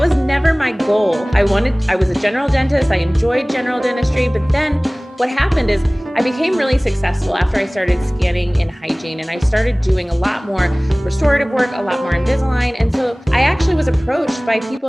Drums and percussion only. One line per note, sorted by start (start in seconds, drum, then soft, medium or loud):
0.12 kick loud
0.12 closed hi-hat medium
0.45 kick medium
0.45 closed hi-hat medium
0.80 snare loud
0.80 closed hi-hat medium
1.13 closed hi-hat medium
1.33 kick loud
1.46 closed hi-hat medium
1.82 closed hi-hat medium
2.01 kick medium
2.01 closed hi-hat medium
2.14 snare loud
2.14 closed hi-hat medium
2.48 kick medium
2.48 closed hi-hat medium
2.81 kick loud
2.81 closed hi-hat medium
3.15 kick medium
3.15 closed hi-hat medium
3.49 snare loud
3.49 closed hi-hat medium
3.83 closed hi-hat medium
4.03 kick medium
4.16 closed hi-hat medium
4.50 kick medium
4.50 closed hi-hat medium
4.84 snare loud
4.84 closed hi-hat medium
5.18 closed hi-hat medium
5.52 kick loud
5.52 closed hi-hat medium
5.85 kick medium
5.85 closed hi-hat medium
6.20 snare loud
6.20 closed hi-hat medium
6.53 closed hi-hat medium
6.73 kick medium
6.86 closed hi-hat medium
7.22 closed hi-hat medium
7.41 kick medium
7.55 snare loud
7.55 closed hi-hat medium
7.88 kick medium
7.88 closed hi-hat medium
8.22 kick loud
8.22 closed hi-hat medium
8.55 kick medium
8.55 closed hi-hat medium
8.89 snare loud
8.89 closed hi-hat medium
9.22 closed hi-hat medium
9.42 kick medium
9.56 closed hi-hat medium
9.89 kick medium
9.89 closed hi-hat medium
10.11 closed hi-hat soft
10.24 snare medium
10.24 closed hi-hat medium
10.58 closed hi-hat medium
10.91 kick loud
10.91 closed hi-hat medium
11.25 kick loud
11.25 closed hi-hat medium
11.59 snare loud
11.59 closed hi-hat medium
11.92 closed hi-hat medium
12.12 kick loud
12.26 closed hi-hat medium
12.61 closed hi-hat medium
12.80 kick medium
12.93 snare loud
12.93 closed hi-hat medium
13.27 kick medium
13.27 closed hi-hat medium
13.60 kick loud
13.60 closed hi-hat medium
13.94 kick medium
13.94 closed hi-hat medium
14.28 snare loud
14.28 closed hi-hat medium
14.61 closed hi-hat medium